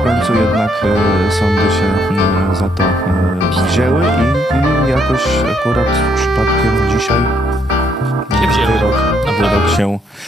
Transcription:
X:1
M:4/4
L:1/16
Q:"Swing 16ths" 1/4=98
K:Fmix
V:1 name="Harmonica"
f d c f d c A8- A2- | A2 z8 f d c f d c | e d c e d c G8- G2- | G2 z4 b2 _a c e c B E _A F |]
V:2 name="Tonewheel organ"
[A,CEG]3 z2 [A,CEG]3 z2 [A,CEG]3 z2 [A,CEF]- | [A,CEF] z [A,CEA]3 z2 [A,CEG]4 z2 [A,CEA] [A,CEA] z | [B,D=EG]3 z2 [B,DEA]3 z2 [B,DEG]3 z2 [B,DEG]- | [B,D=EG] z [B,DEG]3 z2 [B,DEG]4 z2 [B,DEG] [B,DEG] z |]
V:3 name="Clean electric guitar"
z2 [E,A,CG]2 z2 [E,A,CG]2 z2 [E,A,CG]2 z2 [E,A,CG]2 | z2 [E,A,CG]2 z2 [E,A,CG]2 z2 [E,A,CG]2 z2 [E,A,CG]2 | z2 [=E,B,DG]2 z2 [E,B,DG]2 z2 [E,B,DG]2 z2 [E,B,DG]2 | z2 [=E,B,DG]2 z2 [E,B,DG]2 z2 [E,B,DG]2 z2 [E,B,DG]2 |]
V:4 name="Fingered electric bass" clef=bass
F,,, z F,,, z2 F,,,6- F,,, F,,, z F,,,2- | F,,,2 F,,, z F,, z F,,,4- F,,, E,, z E,, B,,,2 | C,, z C,, z2 C,,6- C,, C,, z C,,2- | C,,2 C,, z C, z C,,4- C,, B,,, z B,,, =E,,2 |]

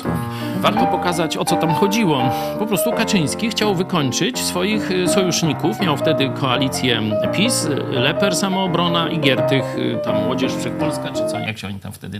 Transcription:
X:1
M:2/4
L:1/16
Q:"Swing 16ths" 1/4=84
K:Bb
V:1 name="Upright piano"
z4 [Bdg]2 f2 | [Bdg] a3 [Bdg] d2 e | [Acf]8- | [Acf]4 e2 f _g |
f e3 d f2 e | d c3 d e2 f- | f d2 c e c2 d | e2 c2 d2 e f |]
V:2 name="Upright piano" clef=bass
B,,2 [B,D]2 F,,2 [B,D]2 | G,,2 [B,D]2 D,,2 [B,D]2 | F,,2 [A,CF]2 C,,2 [A,CF]2 | F,,2 [G,,,G,,]2 [A,,,A,,]2 [C,,C,]2 |
[B,,,B,,]2 [D,B,F]2 [F,,,F,,]2 [D,B,F]2 | [B,,,B,,]2 [D,B,F]2 [F,,,F,,]2 [D,B,F]2 | [F,,,F,,]2 [E,A,F]2 [C,,C,]2 [E,A,F]2 | [F,,,F,,]2 [E,A,F]2 [C,,C,]2 [E,A,F]2 |]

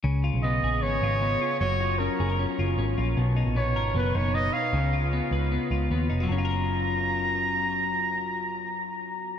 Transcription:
X:1
M:4/4
L:1/16
Q:1/4=153
K:F#
V:1 name="Trumpet"
z4 d4 c8 | c4 A4 z8 | z4 c4 B2 c2 d2 e2- | e4 z12 |
a16- | a16 |]
V:2 name="Clean electric guitar"
C,2 E2 B,2 G2 B,2 E2 B,2 E2 | F,2 E2 C2 G A C2 E2 C2 E2 | B,,2 D2 B,2 A2 B,2 D2 B,2 D2 | C,2 E2 B,2 B2 B,2 E2 B,2 D E |
[F,CEA]16- | [F,CEA]16 |]
V:3 name="Picked electric bass" clef=bass
C,,3 B,,,3 A,,,2 G,,,2 G,,,4 z2 | F,,,4- F,,, z F,,,3 z F,,,2 G,,,2 A,,,2 | B,,,3 A,,,3 G,,,2 F,,,2 F,,,4 z2 | C,,4- C,, z C,,3 z C,,2 D,,2 E,,,2 |
F,,,16- | F,,,16 |]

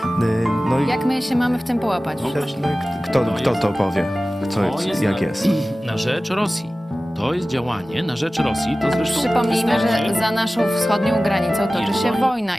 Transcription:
X:1
M:3/4
L:1/16
Q:1/4=134
K:Dm
V:1 name="Grand piano"
d'4 c'2 b2 a4- | a6 z6 | g2 f2 e4 f2 g2 | d2 f4 e2 d2 c2 |
^c12- | ^c8- c2 z2 | g2 f2 e4 f2 g2 | d e f2 e4 d2 c2 |
^c e d f e f g b a2 g2 |]
V:2 name="Grand piano"
F,,4 [A,DA]4 [A,DA]4 | E,,4 [A,^CG]4 [A,CG]4 | F,,4 [A,DA]4 [A,DA]4 | G,,4 [G,DB]4 [G,DB]4 |
A,,4 [E,A,A]4 [E,A,A]4 | E,,4 [E,A,A]4 [E,A,A]4 | D,,4 [F,A,A]4 [F,A,A]4 | A,,4 [F,A,A]4 [F,A,A]4 |
E,,4 [G,A,A]4 [G,A,A]4 |]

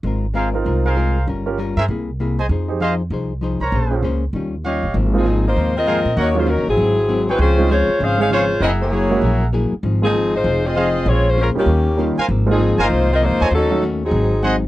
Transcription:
X:1
M:4/4
L:1/8
Q:"Swing" 1/4=196
K:Ab
V:1 name="Trumpet section"
z2 [ABcf] z2 [ABcf]3 | z3 [ABc_f] z3 [Acea] | z2 [Acef] z4 [Bcdb]- | [Bcdb]2 z4 [Gdef]2 |
z6 [ABcf] z | [Bde_g] z6 [Acd=g]- | [Acdg]2 z4 [Acdf] z | [AB_f_g]4- [ABfg] z3 |
z6 [Acef] z | z6 z [Bcfa] | z3 [Bcfa] z3 [=Ade_a] | z6 [Ace_g] z |]
V:2 name="Saxophone section"
z8 | z8 | z8 | z8 |
z [F,CEA]2 [B,EFc]2 [CFBe]3 | [B,E_Gd] [A,DFc] [_G,DEB] [G,C_FA]4 [G,C=E_c] | [A,DFc]2 [A,Fcd]2 [DAcf] [DAcf] [A,Fcd]2 | [C_FAe] [B,FAd]4 z3 |
z [F,CEA]2 [A,EFc]2 [CFAe]3 | [A,CFd] [A,DFc] [A,DFB] [E,B,DG]4 z | z [F,CEA]2 [B,EFc]2 [CFBe] [B,EFc]2 | [_G,DE=A]2 z [G,CE_A]4 z |]
V:3 name="Grand piano"
z3 [CEFB]3 z2 | z [DFGB] z6 | z [EGAc] z6 | z [DFAc] z6 |
z [A,B,CEF] z6 | z [_G,B,DEF] z6 | z [A,CDEF] z3 [A,CDEA] z2 | z3 [A,B,D_F_G] z4 |
z [A,B,CEF] z6 | z3 [G,B,DEF] z2 [G,B,DEF] z | z [A,B,CEF] z6 | z [_G,=A,DE_G] z6 |]
V:4 name="Hollow-body jazz guitar"
[A,CFB] z [A,CFB] z [A,CFB] z [A,CFB] z | [G,DFB] z [G,DFB] z [C,B,=EA] z [C,B,EA] z | [F,EAc] z [F,EAc] z [F,EAc] z [F,EAc] z | [B,DAc] z [B,DAc] z [E,G,DF] z [E,G,DF] z |
[A,,F,B,C] z [A,,F,B,C] z [A,,F,B,C] z [A,,F,B,C] z | [E,B,D_G] z [E,B,DG] z [A,,_G,C=E] z [A,,G,CE] z | [D,F,A,C] z [D,F,A,C] z [D,F,A,C] z [D,F,A,C] z | [_G,B,_FA] z [G,B,FA] z [G,B,FA] z [G,B,FA] z |
[A,,F,CE] z [A,,F,CE] z [F,CEA] z [F,CEA] z | [B,DAc] z [B,DAc] z [E,B,DG] z [E,B,DG] z | [A,,F,B,C] z [A,,F,B,C] z [A,,F,B,C] z [A,,F,B,C] z | [E,=A,D_G] z [E,A,DG] z [_A,,_G,CE] z [A,,G,CE] z |]
V:5 name="Upright bass" clef=bass
A,,,4 C,,4 | G,,,3 G,, C,,4 | F,,4 C,,3 C,, | B,,,2 D,,2 E,,3 G,,, |
A,,,4 E,,3 B,, | E,,2- (3E,, D,, =A,,, _A,,,4 | D,,3 z A,,,4 | _G,,,4 B,,,3 z |
A,,,4 F,,,4 | B,,,3 z E,,3 z | A,,,3 G,,, C,,2- (3C,, E,, _F,, | E,,4 A,,,4 |]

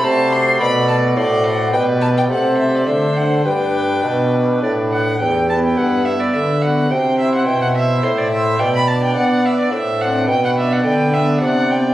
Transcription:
X:1
M:3/4
L:1/16
Q:1/4=106
K:G
V:1 name="Violin"
c4 d4 c4 | B4 A4 c4 | B8 d2 f2 | g2 a g f2 e d e2 f2 |
g2 e f g f e2 c d e2 | g b a g f2 e d e2 f2 | g f e f g2 e2 f2 g2 |]
V:2 name="Violin"
a2 c'2 b2 a2 d2 f2 | g2 a g f2 e d e2 f2 | g8 z4 | G4 A4 B4 |
c4 e8 | d8 c4 | B4 B4 d4 |]
V:3 name="Pipe organ"
[A,Fd]12 | [B,Gd]4 [A,Gc]4 [A,Dc]4 | [DB]12 | z2 [B,EB]4 [B,EB]2 z2 [B,FB]2 |
z2 [Ec]4 [Ec]4 [Ec]2 | z2 [Dd]4 [Dd]2 z2 [CDd]2 | z2 [B,Dd]4 [B,Dd]4 [B,Dd]2 |]
V:4 name="Pipe organ" clef=bass
C,4 B,,4 A,,4 | B,,4 C,4 D,4 | G,,4 B,,4 A,,4 | E,,4 G,,4 D,4 |
C,4 B,,4 A,,4 | B,,4 B,4 A,,4 | B,,4 D,4 C,4 |]
V:5 name="Bassoon" clef=bass
C,4 B,,4 A,,4 | B,,4 C,4 D,4 | G,,4 B,,4 A,,4 | E,,4 G,,4 D,4 |
C,4 B,,4 A,,4 | B,,4 B,4 A,,4 | B,,4 D,4 C,4 |]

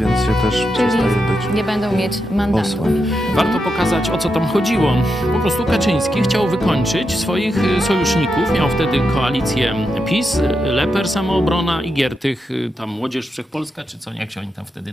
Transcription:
X:1
M:2/4
L:1/16
Q:1/4=129
K:D
V:1 name="Trumpet"
F2 B2 B2 A2 | G3 F G3 z | z8 | z2 B2 A2 G2 |
F2 E2 E2 F2- | F2 F2 B3 z | z8 | z8 |
G2 _B4 A2 | G3 F G3 z | z8 | z8 |
z8 |]
V:2 name="Nylon-string guitar"
[B,,F,B,DFB]2 z2 [B,DFB]2 [B,DFB]2 | [B,DGB]2 z2 [B,DGB]2 z2 | [A,,E,G,CG]2 z2 [E,G,CG]2 [E,G,CG]2 | [D,A,DF]2 z2 [D,A,DF]2 z2 |
[A,,E,A,CE]2 z2 [E,A,CE]2 [E,A,CE]2 | [B,,^D,A,B,F]2 z2 [D,A,B,F]2 z2 | [E,,B,,E,G,B,E]2 z2 [E,G,B,E]2 z2 | [A,,E,A,CE]2 z2 [E,A,CE]2 [E,A,CE]2 |
[G,,D,G,_B,DG]2 z2 [G,B,DG]2 z2 | [E,,B,,E,G,B,E]2 z2 [E,G,B,E]2 z2 | [A,,E,A,DE]2 z2 [E,A,CE]2 z2 | [D,A,DF]2 z2 [D,A,DF]2 z2 |
[D,A,DF]2 z6 |]
V:3 name="Tenor saxophone"
z8 | z8 | z8 | z8 |
A,8 | B,8 | C4 B,4 | A,6 z2 |
_B,8 | B,8 | A,4 C4 | D4 B,2 A,2 |
A,2 z6 |]
V:4 name="Upright bass" clef=bass
B,,,4 F,,2 z2 | B,,,4 D,,2 z2 | A,,,4 C,,2 z2 | D,,4 A,,,2 z2 |
A,,,4 E,,2 z2 | B,,,4 ^D,,2 z2 | E,,4 B,,,2 z2 | A,,,4 E,,2 z2 |
G,,,4 D,,2 z2 | E,,,4 B,,,2 z2 | A,,,4 A,,,2 z2 | D,,4 A,,,2 z2 |
D,,2 z6 |]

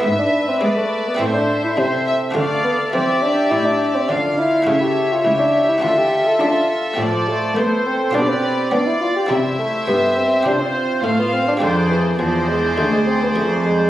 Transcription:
X:1
M:4/4
L:1/16
Q:1/4=104
K:Ddor
V:1 name="Violin section"
e4 e12 | f4 e8 f4 | ^c8 A8 | c8 B4 d4 |
c12 c4 | d4 d12 |]
V:2 name="Violin section"
e4 d4 c4 c2 e2 | d4 d8 f4 | e4 e12 | d4 c4 d4 d4 |
e8 c4 f4 | c4 c12 |]
V:3 name="Viola section"
B8 A4 A4- | A4 G8 F4 | A4 G4 F8 | A4 A4 G4 F4 |
E4 G4 F4 F4 | _A4 A12 |]
V:4 name="Bassoon"
B, D2 C B, A,2 B, C D2 E C4 | A,2 B,2 C2 D2 E D2 C D2 E2- | E G2 F E D2 E F G2 A F3 z | F,2 A,2 B,2 C2 D C3 D E F G |
G,2 A,2 B,2 C2 D C3 A, B, C D | D,2 E,2 F,2 _A,2 =A, _A, C B, =A,2 _A,2 |]
V:5 name="Harpsichord"
[B,E]8 [A,CE]8 | [A,DF]16 | [A,E]8 [A,DF]8 | [A,CF]8 [DF]8 |
[CE]8 [CD]8 | [_A,CD]16 |]
V:6 name="Harpsichord" clef=bass
^G,,4 ^G,4 A,,4 C,4 | D,4 E,4 A,,4 D,4 | ^C,4 ^C,,4 D,4 D4 | A,,4 A,4 B,,4 B,4 |
C,4 G,,4 C,4 A,,4 | F,,4 E,,4 D,,4 F,,4 |]
V:7 name="Cello section" clef=bass
^G,,4 ^G,4 A,,4 C,4 | D,4 E,4 A,,4 D,4 | ^C,4 ^C,,4 D,4 D4 | A,,4 A,4 B,,4 B,4 |
C,4 G,,4 C,4 A,,4 | F,,4 E,,4 D,,4 F,,4 |]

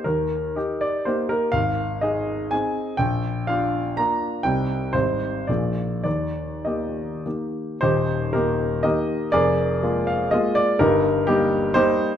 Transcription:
X:1
M:3/4
L:1/8
Q:1/4=121
K:Eb
V:1 name="Grand piano"
B3 d c B | f2 e2 a2 | g2 f2 b2 | g2 c2 d2 |
d2 e2 z2 | [EGc]2 [EGB]2 [GBe]2 | [ABd]3 f e d | [EGB]2 [B,EG]2 [EGc]2 |]
V:2 name="Grand piano"
E,,2 [EG]2 [B,EG]2 | A,,,2 [EA]2 [CEA]2 | B,,,2 [DF]2 [B,DF]2 | [C,,G,CE]2 [A,,,G,CE]2 [B,,,F,B,A]2 |
E,,2 [B,G]2 [E,B,G]2 | [E,,,E,,]2 [E,B,]2 [E,B,]2 | [F,,,F,,]2 [A,B,F]2 [A,B,F]2 | [G,,,G,,]2 G,2 [G,B,]2 |]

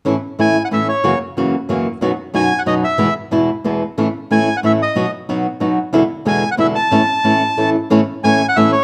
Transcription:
X:1
M:3/4
L:1/16
Q:1/4=184
K:A
V:1 name="Bandoneon"
z4 g3 f e2 c2- | c2 z8 z2 | z4 g3 f ^d2 e2- | e2 z8 z2 |
z4 g3 f e2 ^d2- | ^d2 z8 z2 | z4 g3 f e2 a2- | a8- a2 z2 |
z4 g3 f e2 c2 |]
V:2 name="Nylon-string guitar"
[A,,E,A,CE]2 z2 [A,,E,A,CE]2 z2 [A,,E,A,CE]2 z2 | [F,,C,E,^A,CF]2 z2 [F,,C,E,A,CF]2 z2 [F,,C,E,A,CF]2 z2 | [F,,B,,F,B,^DF]2 z2 [F,,B,,F,B,DF]2 z2 [F,,B,,F,B,DF]2 z2 | [E,,B,,E,G,B,E]2 z2 [E,,B,,E,G,B,E]2 z2 [E,,B,,E,G,B,E]2 z2 |
[A,,E,A,CE]2 z2 [A,,E,A,CE]2 z2 [A,,E,A,CE]2 z2 | [B,,F,B,^DF]2 z2 [B,,F,B,DF]2 z2 [B,,F,B,DF]2 z2 | [E,,B,,D,G,B,E]2 z2 [E,,B,,D,G,B,E]2 z2 [E,,B,,D,G,B,E]2 z2 | [A,,E,A,CE]2 z2 [A,,E,A,CE]2 z2 [A,,E,A,CE]2 z2 |
[A,,E,A,CE]2 z2 [A,,E,A,CE]2 z2 [A,,E,A,CE]2 z2 |]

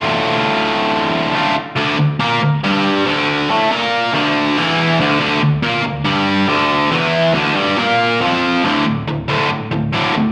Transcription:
X:1
M:4/4
L:1/8
Q:1/4=140
K:Dm
V:1 name="Overdriven electric guitar" clef=bass
[D,,A,,D,A,F]6 [D,,A,,D,A,F] z | [D,,D,] D,, [B,,B,] D,, [G,,G,]2 [D,,D,]2 | [A,,A,] [B,,B,]2 [D,,D,]2 [E,,E,]2 [D,,D,] | [D,,D,] D,, [B,,B,] D,, [G,,G,]2 [D,,D,]2 |
[E,,E,]2 [D,,D,] [G,,G,] [B,,B,]2 [F,,F,]2 | [D,,A,,D,] [D,,A,,] [D,,A,,] [D,,A,,D,] [D,,A,,] [D,,A,,] [D,,A,,D,] [D,,A,,] |]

